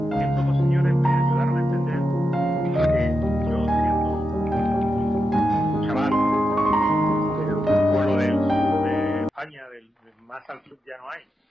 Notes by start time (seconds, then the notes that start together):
Already playing: D#3 G#3 C4 D#4 G#4 D#5 F5
0.11 C#2 F5
0.35 C#3
0.59 F3
0.84 A#3
1.05 F4 A#5
1.30 A#3
1.50 F4
1.71 F3
1.92 C#3
2.14 F3
2.33 C#3 F5
2.56 F3
2.75 D#2 D#5
2.99 A#2
3.22 G3
3.47 A#3
3.68 D#4 G#5
3.91 G4
4.13 D#4
4.33 G3
4.52 A#2 G5
4.74 G3
4.95 A#2
5.15 G3
5.32 G#2 G#5
5.53 D#3
5.73 G#3
5.94 C4
6.12 D#4 C6
6.32 G#4
6.51 D#4
6.57 C#6
6.65 C6
6.70 G#3 A#5
6.82 C6
6.89 D#3
7.10 G#3
7.28 D#3
7.49 G#3
7.67 G2 D#5
7.90 G3
8.11 A#3
8.32 C#4
8.50 D#4 G5
8.72 A#4
8.92 D#4
9.12 A#3